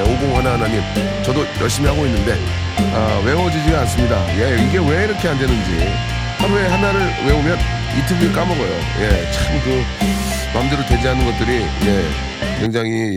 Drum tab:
CC |------------|x-----------|------------|x-----------|
RD |x-x-x-x-x-x-|--x-x-x-x-x-|x-x-x-x-x-x-|--x-x-x-x-x-|
SD |------o-----|------o-----|------o-----|------o-----|
FT |------------|------------|------------|------------|
BD |o-o---------|o-o---------|o-o---------|o-o---------|

CC |------------|x-----------|------------|
RD |x-x-x-x-x-x-|--x-x-x-x-x-|x-x-x-x-x---|
SD |------o-----|------o-----|------o---o-|
FT |------------|------------|-----------o|
BD |o-o---------|o-o---------|o-o---------|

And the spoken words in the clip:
50하나 하나님. 저도 열심히 하고 있는데, 아, 외워지지가 않습니다. 예, 이게 왜 이렇게 안 되는지. 하루에 하나를 외우면 이틀 후에 까먹어요. 예, 참 그, 마음대로 되지 않은 것들이, 예, 굉장히